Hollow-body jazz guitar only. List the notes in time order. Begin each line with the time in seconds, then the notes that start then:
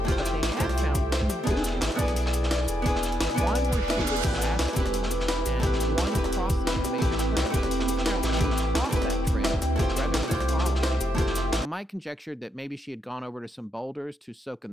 0.05 A3 E4 F4
0.10 G4 C5
0.57 A3 E4 F4
0.62 G4 C5
1.44 B3 D4 E4
1.49 G#4 B4
1.95 B3 D4 E4
2.01 G#4 B4
2.82 B3 D4 E4
2.87 G#4 B4
3.34 B3 D4 E4
3.39 G#4 B4
3.88 B3 D4 E4 B4
3.97 B3 D4 E4 G#4 B4
4.21 A3 C4 E4
4.26 G4 B4
4.73 A3 C4 E4
4.78 G4 B4
5.60 A3 C4 E4
5.65 G4 B4
6.12 A3 C4 E4
6.17 G4 B4
6.98 A3 C4 E4
7.03 G4 B4
7.50 A3 C4 E4
7.55 G4 B4
8.37 A3 C4 E4
8.42 G4 B4
8.89 A3 C4 E4
8.94 G4 B4
9.76 A3 E4 F4
9.81 G4 C5
10.28 A3 E4 F4
10.33 G4 C5
11.15 A3 E4 F4
11.20 G4 C5